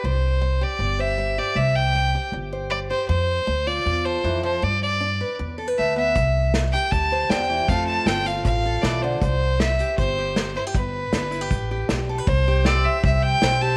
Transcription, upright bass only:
\new Staff \with { instrumentName = "Upright bass" } { \clef bass \time 4/4 \key c \major \tempo 4 = 157 c,2 g,,2 | c,2 g,,2 | f,4 d,4 e,4 f,4 | g,2 e,4 d,4 |
c,2 d,4 e,4 | f,4 g,,4 a,,4 b,,4 | c,2 g,,2 | g,,4 g,,4 a,,4 b,,4 |
c,2 c,4 b,,4 | }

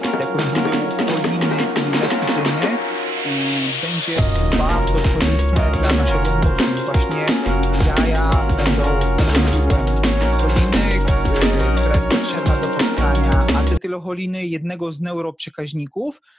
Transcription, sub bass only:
\new Staff \with { instrumentName = "Sub bass" } { \clef bass \time 4/4 \key ees \minor \tempo 4 = 174 r1 | r1 | r1 | ees,,4. f,,4. des,4~ |
des,4. f,,4. r4 | r4. f,,4. aes,,4~ | aes,,4. f,,4 r16 des,8. des,8 | aes,,4. bes,,4. ges,,4~ |
ges,,4. bes,,4. r4 | r4. bes,,4. des,4 | }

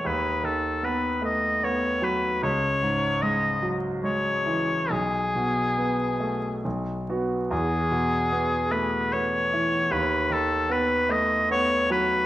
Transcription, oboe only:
\new Staff \with { instrumentName = "Oboe" } { \time 3/4 \key b \mixolydian \tempo 4 = 75 b'8 a'8 b'8 dis''8 cis''8 b'8 | cis''4 dis''8 r8 cis''4 | gis'2 r4 | gis'4. b'8 cis''4 |
b'8 a'8 b'8 dis''8 cis''8 b'8 | }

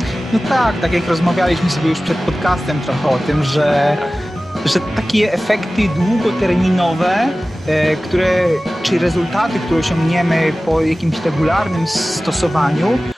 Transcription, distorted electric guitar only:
\new Staff \with { instrumentName = "Distorted electric guitar" } { \clef bass \time 4/4 \key b \major \tempo 4 = 146 <b, fis b>8 <fis b>8 <b, fis b>8 <fis b>4. <b, fis b>8 <fis, cis fis>8 | <fis, cis fis>8 <cis fis>8 <fis, cis fis>8 <cis fis>4. <fis, cis fis>8 <cis fis>8 | <fis, fis>16 <cis cis'>8 <fis, fis>8. r8. fis,16 fis,8 r8 fis,16 <a, a>16~ | <a, a>16 fis,16 r4 <fis, fis>8. fis,16 <e, e>8 <b, b>4 |
<fis, fis>16 <cis cis'>8 <fis, fis>8. r8. fis,16 fis,8 r8 fis,16 <a, a>16~ | <a, a>16 fis,16 r4 <b, b>8 <fis, fis>16 <e, e>16 <b, b>16 <cis cis'>16 <b, b>8. <a, a>16 | <fis, fis>16 <cis cis'>8 <fis, fis>8. r8. fis,16 fis,8 r8 fis,16 <a, a>16~ | <a, a>16 fis,16 r4 <fis, fis>8. fis,16 <e, e>8 <b, b>4 | }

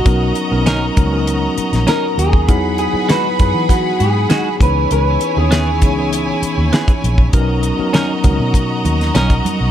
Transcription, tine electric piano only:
\new Staff \with { instrumentName = "Tine electric piano" } { \time 4/4 \key b \major \tempo 4 = 99 <fis b cis' dis' ais'>8 r16 <fis b cis' dis' ais'>8 r16 <fis b cis' dis' ais'>16 <fis b cis' dis' ais'>4.~ <fis b cis' dis' ais'>16 r8 | <fis b dis' e' gis'>8 r16 <fis b dis' e' gis'>8 r16 <fis b dis' e' gis'>4.~ <fis b dis' e' gis'>16 r16 <e b cis' dis' gis'>8~ | <e b cis' dis' gis'>8 r16 <b cis' dis' e' gis'>8 r16 <e b cis' dis' gis'>16 <e b cis' dis' gis'>4.~ <e b cis' dis' gis'>16 r8 | <fis b cis' dis' ais'>8 r16 <fis b cis' dis' ais'>8 r16 <fis b cis' dis' ais'>4.~ <fis b cis' dis' ais'>16 r8. | }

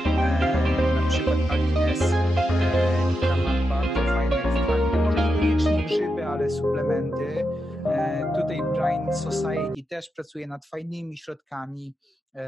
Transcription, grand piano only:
\new Staff \with { instrumentName = "Grand piano" } { \time 4/4 \key f \minor \tempo 4 = 123 <g c' ees' g' c''>8 r8 <g c' ees' g' c''>4 r2 | <aes c' f' aes' c''>8 r8 <aes c' f' aes' ees''>4 r2 | <bes des' f' bes' des''>8 r8 <bes des' f' bes' des''>4 <bes ees' aes' bes' ees''>4. r8 | <aes c' f' aes'>1 |
<ees, g c' ees' g'>1 | }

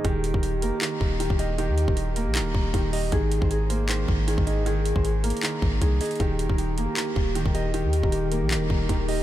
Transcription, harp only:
\new Staff \with { instrumentName = "Harp" } { \time 4/4 \key ees \major \tempo 4 = 156 g'8. bes'16 g'8 bes'8 bes'4 g'8 g'8 | g'8. bes'16 g'8 bes'8 bes'4 g'8 g'8 | aes'8. c''16 aes'8 c''8 c''4 aes'8 aes'8 | aes'8. c''16 aes'8 bes'8 bes'4 aes'8 aes'8 |
g'8. bes'16 g'8 bes'8 bes'4 g'8 g'8 | g'8. bes'16 g'8 bes'8 bes'4 g'8 g'8 | }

